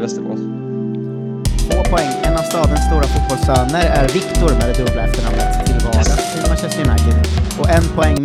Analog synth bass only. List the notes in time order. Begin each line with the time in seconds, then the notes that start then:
1.45 E1
1.72 B1
1.85 E1
2.24 G1
2.64 B1
3.82 B1
3.95 E1
4.35 G1
4.61 E1
4.88 D1
5.01 E1
5.66 G#1
5.93 D#2
6.06 G#1
6.45 B1
6.85 D#2
8.03 D#2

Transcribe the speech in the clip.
Västerås. Två poäng. En av stadens stora fotbollssöner är Viktor med det dubbla efternamnet till vardags Yes. i Manchester United. Och en poäng.